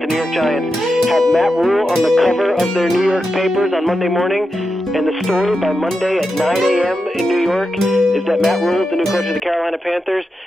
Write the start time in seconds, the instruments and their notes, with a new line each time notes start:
0.10 nylon-string guitar E3, twelve-string acoustic guitar G4
0.41 nylon-string guitar B3
0.71 nylon-string guitar E3, twelve-string acoustic guitar B4
1.02 nylon-string guitar B3, twelve-string acoustic guitar B4
1.32 nylon-string guitar E3
1.63 nylon-string guitar B3
1.89 twelve-string acoustic guitar C#5
1.95 nylon-string guitar E3, twelve-string acoustic guitar B4
2.26 nylon-string guitar B3
2.57 nylon-string guitar F#3, twelve-string acoustic guitar A#4
2.89 nylon-string guitar C#4, twelve-string acoustic guitar G4
3.22 nylon-string guitar F#3, twelve-string acoustic guitar F#4
3.54 nylon-string guitar C#4
3.87 nylon-string guitar F#3
4.19 nylon-string guitar C#4
4.52 nylon-string guitar F#3 E5
4.86 nylon-string guitar C#4 B4
5.20 nylon-string guitar F#3, twelve-string acoustic guitar A#4
5.54 nylon-string guitar C#4
5.87 nylon-string guitar F#4
5.91 twelve-string acoustic guitar C#5
6.20 nylon-string guitar F#3, twelve-string acoustic guitar C#5
6.29 twelve-string acoustic guitar B4
6.37 twelve-string acoustic guitar C#5
6.52 nylon-string guitar C#4, twelve-string acoustic guitar C#5
6.83 nylon-string guitar F#4
7.14 nylon-string guitar C#4
7.19 twelve-string acoustic guitar A#4
7.46 nylon-string guitar F#3
7.77 nylon-string guitar G3
7.81 twelve-string acoustic guitar B4
8.09 nylon-string guitar D4
8.40 nylon-string guitar G3, twelve-string acoustic guitar D5
8.72 nylon-string guitar D4
9.04 nylon-string guitar G3, twelve-string acoustic guitar D5
9.35 nylon-string guitar D4